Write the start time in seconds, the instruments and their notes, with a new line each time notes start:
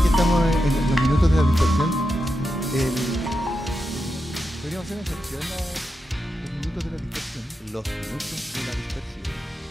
Already playing: 808-style bass D#1, ambient pad C#3 G3 A#3 D#4, synth texture C#4 G4 D#5, synth bell C6
0.14 synth bell A#5
0.97 synth bell C#6, finger snap
1.17 808-style bass D#2, kick
1.39 synth bell C6
1.60 synth bell C#6
1.80 ambient pad G#3 F4, synth texture A#3 G#4 C#5, synth bell C6
3.26 synth bell A#5
3.47 synth bell G#5
5.13 ambient pad C#3 G3 A#3 D#4, synth texture C#4 G4 D#5, synth bell C#6
6.60 synth bell C6
6.81 synth bell A#5
7.64 synth bell C#6
8.06 synth bell C6
8.27 synth bell C#6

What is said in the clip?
que estamos en los minutos de la dispersión, el, el- podríamos hacer una sección los minutos de la dispersión. Los minutos de la dispersión.